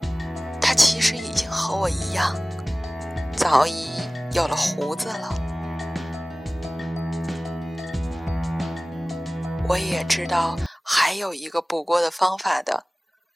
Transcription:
0.00 1.10 E2 loud
0.00 1.34 E3 medium
0.00 0.35 C#4 medium
0.00 2.32 F#4 medium
0.00 kick loud
0.00 open hi-hat medium
0.00 shaker soft
0.20 open hi-hat soft
0.20 claves medium
0.35 1.67 C#4 medium
0.35 0.45 E5 medium
0.35 shaker medium
0.53 shaker soft
0.68 1.01 A3 medium
0.68 0.85 E5 medium
0.68 open hi-hat medium
0.68 shaker soft
0.86 open hi-hat soft
1.01 2.00 A3 medium
1.01 shaker medium
1.18 1.60 E2 medium
1.18 1.28 E5 medium
1.18 claves medium
1.18 shaker soft
1.34 2.65 E3 medium
1.34 kick medium
1.34 snare medium
1.34 open hi-hat medium
1.34 shaker soft
1.44 open hi-hat soft
1.51 1.67 E5 medium
1.67 2.59 F#2 medium
1.67 2.73 C#4 medium
1.67 shaker medium
1.84 kick loud
1.84 shaker soft
2.00 3.31 A3 medium
2.00 2.10 E5 medium
2.00 open hi-hat medium
2.00 shaker soft
2.18 open hi-hat soft
2.18 claves medium
2.33 2.66 F#4 medium
2.33 2.50 E5 medium
2.33 shaker medium
2.51 open hi-hat soft
2.51 shaker soft
2.67 3.74 E2 loud
2.67 4.05 E3 medium
2.67 4.06 G#4 medium
2.67 kick loud
2.67 open hi-hat medium
2.67 shaker soft
2.84 2.93 E5 medium
2.84 open hi-hat soft
2.99 4.05 C#4 medium
2.99 shaker medium
3.16 3.32 E5 medium
3.16 kick medium
3.16 open hi-hat soft
3.16 claves medium
3.16 shaker soft
3.32 3.64 A3 medium
3.32 open hi-hat medium
3.32 shaker soft
3.49 open hi-hat soft
3.65 4.05 A3 medium
3.65 3.75 E5 medium
3.65 shaker medium
3.82 4.49 B2 medium
3.82 open hi-hat soft
3.82 shaker soft
3.98 5.37 B2 medium
3.98 4.15 D#5 medium
3.98 snare medium
3.98 open hi-hat medium
3.98 shaker soft
4.15 open hi-hat soft
4.15 claves medium
4.31 6.30 D#4 medium
4.31 kick medium
4.31 shaker medium
4.48 4.64 D#3 medium
4.48 4.64 D#5 medium
4.48 shaker soft
4.64 5.30 F#3 medium
4.64 open hi-hat medium
4.64 shaker soft
4.81 4.97 B5 medium
4.81 open hi-hat soft
4.97 5.30 F#4 medium
4.97 shaker medium
5.14 5.30 D#5 medium
5.14 open hi-hat soft
5.14 claves medium
5.14 shaker soft
5.30 6.38 E2 loud
5.30 10.66 E3 medium
5.30 6.62 E3 medium
5.30 7.61 G#4 medium
5.30 5.46 E5 medium
5.30 kick loud
5.30 open hi-hat medium
5.30 shaker medium
5.48 shaker soft
5.63 5.96 B3 medium
5.67 8.99 B3 medium
5.79 5.90 E5 medium
5.79 open hi-hat soft
5.79 claves medium
5.79 shaker medium
5.96 7.27 B3 medium
5.96 snare loud
5.96 open hi-hat medium
5.96 shaker medium
6.02 8.83 G#4 medium
6.13 6.29 E5 medium
6.13 open hi-hat soft
6.13 shaker soft
6.30 8.01 D#4 medium
6.46 7.86 E2 medium
6.46 kick loud
6.46 open hi-hat soft
6.46 shaker medium
6.62 7.93 E3 medium
6.62 6.73 E5 medium
6.62 open hi-hat medium
6.62 shaker medium
6.79 snare soft
6.79 claves medium
6.96 7.11 E5 medium
7.13 open hi-hat soft
7.13 shaker medium
7.24 8.26 B3 medium
7.24 shaker medium
7.29 snare medium
7.29 open hi-hat soft
7.29 shaker soft
7.35 shaker soft
7.45 7.54 E5 medium
7.45 open hi-hat soft
7.45 shaker soft
7.62 7.94 G#4 medium
7.78 7.94 E5 medium
7.78 open hi-hat soft
7.78 claves soft
7.78 shaker soft
7.84 claves medium
7.84 shaker soft
7.89 claves medium
7.93 9.02 E2 loud
7.93 9.26 E3 medium
7.93 10.24 G#4 medium
7.93 kick loud
7.93 open hi-hat medium
7.93 shaker medium
8.03 shaker medium
8.11 snare soft
8.11 shaker soft
8.23 8.58 B3 medium
8.23 10.66 C#4 medium
8.23 kick loud
8.28 8.37 E5 medium
8.43 open hi-hat soft
8.43 shaker medium
8.59 9.91 B3 medium
8.59 8.76 E5 medium
8.59 snare loud
8.59 open hi-hat medium
8.59 shaker medium
8.76 open hi-hat soft
8.76 claves medium
8.76 shaker soft
8.92 10.66 C#4 medium
9.05 10.66 B4 medium
9.09 10.50 E2 medium
9.09 9.20 E5 medium
9.09 open hi-hat soft
9.09 shaker medium
9.26 10.58 E3 medium
9.26 open hi-hat medium
9.26 shaker medium
9.43 9.59 E5 medium
9.43 shaker soft
9.59 kick loud
9.75 open hi-hat soft
9.75 claves medium
9.75 shaker medium
9.92 10.64 B3 medium
9.92 10.02 E5 medium
9.92 snare medium
9.92 open hi-hat medium
9.92 shaker medium
10.08 open hi-hat soft
10.08 shaker soft
10.25 10.58 G#4 medium
10.25 10.41 E5 medium
10.41 open hi-hat soft
10.41 shaker medium
10.58 10.66 E2 loud
10.58 10.66 E3 medium
10.58 10.66 F#4 medium
10.58 kick loud
10.58 open hi-hat medium
10.58 shaker medium

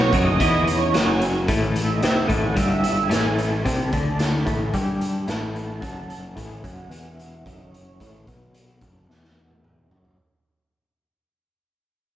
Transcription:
0.00 0.11 B2 medium
0.00 0.12 C#5 medium
0.13 0.38 F#1 medium
0.13 0.39 F#2 medium
0.13 0.64 D#5 loud
0.13 kick medium
0.13 closed hi-hat medium
0.40 0.90 E2 medium
0.40 0.93 E3 medium
0.40 kick medium
0.40 closed hi-hat medium
0.67 0.96 C#5 medium
0.67 closed hi-hat medium
0.94 1.45 F#1 medium
0.94 1.47 F#2 medium
0.94 1.21 G#5 medium
0.94 snare medium
0.94 closed hi-hat medium
1.21 closed hi-hat soft
1.48 1.99 A1 medium
1.48 2.01 A2 medium
1.48 kick medium
1.48 closed hi-hat medium
1.76 1.90 E5 medium
1.76 closed hi-hat medium
1.89 2.01 D#5 medium
2.02 2.28 C2 medium
2.02 2.28 C3 medium
2.02 2.16 E5 medium
2.02 snare medium
2.02 closed hi-hat medium
2.16 2.30 F#5 medium
2.29 2.54 A1 medium
2.29 2.55 A2 medium
2.29 2.42 G#5 medium
2.29 kick medium
2.29 closed hi-hat medium
2.42 2.56 F#5 medium
2.56 3.07 G1 medium
2.56 3.09 G2 medium
2.56 2.98 E5 medium
2.56 kick medium
2.56 closed hi-hat medium
2.84 closed hi-hat medium
2.96 3.34 G#5 medium
3.09 3.62 A1 medium
3.09 3.63 A2 medium
3.09 snare loud
3.09 closed hi-hat medium
3.38 3.50 A5 medium
3.38 closed hi-hat soft
3.63 3.91 C2 medium
3.63 3.91 C3 medium
3.63 3.76 B5 loud
3.63 kick medium
3.63 closed hi-hat medium
3.77 3.90 A5 medium
3.90 4.43 D2 medium
3.90 4.46 D3 medium
3.90 4.04 G#5 medium
3.90 kick medium
3.90 closed hi-hat medium
4.04 4.19 A5 medium
4.18 4.31 C#6 loud
4.18 snare medium
4.18 closed hi-hat medium
4.31 4.46 B5 medium
4.45 4.72 A1 medium
4.45 4.72 A2 medium
4.45 4.52 A5 medium
4.45 kick medium
4.45 closed hi-hat medium
4.59 4.87 G#5 medium
4.74 5.24 G2 medium
4.74 5.27 G3 loud
4.74 kick medium
4.74 closed hi-hat medium
4.87 4.99 A5 medium
5.01 5.13 B5 medium
5.01 closed hi-hat medium
5.14 5.39 A5 medium
5.27 5.79 A1 medium
5.27 5.81 A2 medium
5.27 snare loud
5.27 closed hi-hat medium
5.42 5.54 B5 medium
5.55 5.66 A5 medium
5.55 closed hi-hat soft
5.67 6.18 A5 medium
5.81 6.33 F#1 medium
5.81 6.35 F#2 medium
5.81 kick medium
5.81 closed hi-hat medium
6.10 closed hi-hat soft
6.23 6.61 G#5 medium
6.36 6.62 A1 medium
6.36 6.62 A2 medium
6.36 kick medium
6.36 closed hi-hat medium
6.63 6.89 F#1 medium
6.63 6.90 F#2 medium
6.63 6.93 F#5 medium
6.63 kick medium
6.63 closed hi-hat medium
6.90 7.42 E1 medium
6.90 7.44 E2 loud
6.90 7.06 G#5 medium
6.90 closed hi-hat medium
7.06 7.19 E5 medium
7.18 7.32 F#5 medium
7.18 closed hi-hat medium
7.33 7.46 E5 medium
7.46 7.96 F#1 medium
7.46 7.99 F#2 medium
7.46 7.58 D#5 medium
7.46 kick medium
7.46 closed hi-hat medium
7.57 8.08 C#5 medium
7.74 closed hi-hat soft
8.00 8.25 A1 medium
8.00 8.26 A2 medium
8.00 kick medium
8.00 closed hi-hat medium
8.27 8.78 B1 medium
8.27 8.81 B2 medium
8.27 kick medium
8.27 closed hi-hat soft
8.52 8.66 C#6 loud
8.52 closed hi-hat medium
8.67 8.81 B5 medium
8.81 9.07 F#1 medium
8.81 9.08 F#2 medium
8.81 9.09 A5 medium
8.81 kick medium
8.81 closed hi-hat medium
9.08 9.87 E1 medium
9.08 9.89 E2 medium
9.08 9.14 G#5 medium
9.08 snare soft
9.23 9.36 F#5 medium
9.23 snare soft
9.37 9.64 E5 medium
9.50 high tom soft
9.64 9.77 D#5 medium
9.64 mid tom medium
9.78 10.02 C#5 medium
9.90 10.15 F#1 medium
9.90 10.17 F#2 medium
9.90 floor tom medium
10.05 floor tom medium

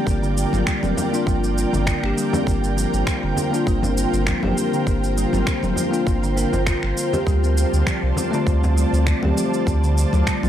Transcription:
0.00 1.08 A#3 medium
0.00 1.09 D4 medium
0.00 10.49 F4 medium
0.00 1.10 G4 medium
0.00 7.23 A#4 medium
0.00 2.43 D5 medium
0.00 7.23 G5 medium
0.07 0.45 G1 medium
0.07 kick loud
0.07 cabasa soft
0.23 0.36 D3 medium
0.23 cabasa soft
0.38 cabasa medium
0.53 0.63 G1 loud
0.53 low conga medium
0.53 cabasa soft
0.67 0.82 G3 medium
0.67 finger snap loud
0.67 kick loud
0.67 cabasa soft
0.83 0.93 F1 loud
0.83 1.26 C4 medium
0.83 low conga medium
0.83 cabasa soft
0.97 frame drum medium
0.97 cabasa medium
1.11 1.98 A#3 medium
1.11 1.99 D4 medium
1.11 2.00 F4 loud
1.11 cabasa soft
1.27 1.65 G1 medium
1.27 1.42 F3 medium
1.27 kick loud
1.27 cabasa soft
1.44 cabasa soft
1.58 cabasa medium
1.73 1.93 G1 loud
1.73 1.86 D3 medium
1.73 frame drum medium
1.73 cabasa soft
1.87 finger snap loud
1.87 kick loud
1.87 cabasa soft
2.02 2.13 G1 medium
2.02 3.49 A#3 medium
2.02 3.50 D4 medium
2.02 3.51 G4 medium
2.02 finger snap soft
2.17 2.32 G3 medium
2.17 cabasa medium
2.33 2.76 C4 medium
2.33 frame drum loud
2.33 cabasa soft
2.47 2.85 G1 medium
2.47 10.49 C5 medium
2.47 kick loud
2.47 cabasa soft
2.64 cabasa soft
2.77 2.92 F3 medium
2.77 cabasa medium
2.93 3.03 G1 loud
2.93 cabasa soft
3.07 finger snap loud
3.07 kick loud
3.07 cabasa soft
3.23 3.33 F1 loud
3.23 3.36 D3 medium
3.36 frame drum medium
3.36 cabasa medium
3.51 4.38 A#3 medium
3.51 4.39 D4 medium
3.51 cabasa soft
3.55 4.40 F4 loud
3.67 4.05 G1 medium
3.67 3.82 G3 medium
3.67 kick loud
3.67 cabasa soft
3.83 4.26 C4 medium
3.83 frame drum medium
3.83 cabasa soft
3.98 cabasa medium
4.13 4.33 G1 medium
4.13 cabasa soft
4.27 4.42 F3 medium
4.27 finger snap loud
4.27 kick loud
4.27 cabasa soft
4.41 4.53 G1 medium
4.41 5.88 A#3 medium
4.41 5.89 D4 medium
4.41 low conga medium
4.41 frame drum medium
4.45 5.90 G4 medium
4.58 cabasa medium
4.73 4.86 D3 medium
4.73 cabasa soft
4.87 5.25 G1 loud
4.87 kick loud
4.87 cabasa soft
5.04 cabasa soft
5.17 5.32 G3 medium
5.17 cabasa medium
5.33 5.43 G1 loud
5.33 5.76 C4 medium
5.33 low conga medium
5.33 cabasa soft
5.47 finger snap loud
5.47 kick loud
5.47 cabasa soft
5.63 5.73 F1 loud
5.63 low conga medium
5.63 cabasa soft
5.76 5.92 F3 medium
5.76 frame drum medium
5.76 cabasa medium
5.91 6.33 A#3 loud
5.91 6.34 D4 medium
5.91 6.34 F4 loud
5.91 cabasa soft
6.07 6.45 G1 medium
6.07 kick loud
6.07 cabasa soft
6.23 6.36 D3 medium
6.23 cabasa soft
6.36 6.50 A#3 medium
6.36 6.51 D4 medium
6.36 6.51 A#4 medium
6.36 cabasa medium
6.53 6.74 G1 medium
6.53 frame drum medium
6.53 cabasa soft
6.67 6.81 F4 medium
6.67 finger snap loud
6.67 kick loud
6.67 cabasa soft
6.83 6.93 G1 medium
6.83 finger snap soft
6.97 7.11 A#3 medium
6.97 cabasa medium
7.13 7.26 G4 medium
7.13 frame drum medium
7.13 cabasa soft
7.27 7.65 D2 medium
7.27 7.42 G3 medium
7.27 10.49 D5 medium
7.27 10.49 A5 medium
7.27 kick loud
7.27 cabasa soft
7.43 7.85 C4 medium
7.43 cabasa soft
7.58 cabasa medium
7.73 7.83 D2 loud
7.73 cabasa soft
7.87 8.02 F3 medium
7.87 finger snap loud
7.87 kick loud
7.87 cabasa soft
8.03 8.13 C2 loud
8.17 frame drum medium
8.17 cabasa medium
8.31 8.46 D3 medium
8.31 9.18 A3 loud
8.31 9.19 C4 medium
8.31 cabasa soft
8.35 9.20 F4 loud
8.47 8.85 D2 loud
8.47 kick loud
8.47 cabasa soft
8.64 frame drum loud
8.64 cabasa soft
8.77 8.92 G3 medium
8.77 cabasa medium
8.93 9.13 D2 medium
8.93 9.35 C4 medium
8.93 cabasa soft
9.07 finger snap medium
9.07 kick loud
9.07 cabasa soft
9.21 9.33 D2 medium
9.21 10.49 A3 medium
9.21 10.49 C4 medium
9.21 10.49 G4 medium
9.21 low conga medium
9.21 frame drum medium
9.37 9.52 F3 medium
9.37 cabasa medium
9.54 cabasa soft
9.67 10.05 D2 loud
9.67 kick loud
9.67 cabasa soft
9.83 9.96 D3 medium
9.83 cabasa soft
9.98 cabasa medium
10.13 10.23 D2 loud
10.13 low conga medium
10.13 cabasa soft
10.27 10.42 G3 medium
10.27 finger snap medium
10.27 kick loud
10.27 cabasa soft
10.43 10.49 C2 loud
10.43 10.49 C4 medium
10.43 low conga medium
10.43 cabasa soft

